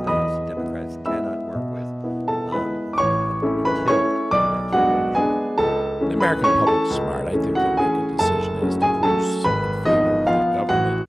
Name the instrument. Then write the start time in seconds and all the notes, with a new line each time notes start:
grand piano
Already playing: B3 F#4
0.07 E2 D#5 B5 D#6
0.57 B3 E4
1.06 G#3 B3 E4 E5 B5 E6
1.55 B2
2.04 B3 E4
2.28 A4 A5
2.52 G#3 B3 E4 B4 B5
2.93 D6
2.98 A1 C#5 C#6
3.42 A3 C#4 E4
3.65 B4 B5
3.87 A3 C#4 E4 C#5 C#6
4.31 B1 D5 D6
4.72 G#3 B3 D4 F#4 F#5
5.15 G#3 B3 D4 G#4 G#5
5.58 C#2 A4 A5
6.01 E3 A3 C#4
6.21 B4 B5
6.44 E3 A3 C#4 C#5 C#6
6.67 A4 A5
6.90 C#2
7.33 E3 A3 C#4
7.55 F#4 F#5
7.77 E3 A3 C#4 G#4 G#5
8.19 F#1 A4 A5
8.62 F#3 A3 C#4
8.82 G#4 G#5
9.03 F#3 A3 C#4 A4 A5
9.44 G#1 B4 B5
9.85 F3 B3 D#4 D#5
10.27 F3 B3 F4 F5
10.69 A1 F#4 F#5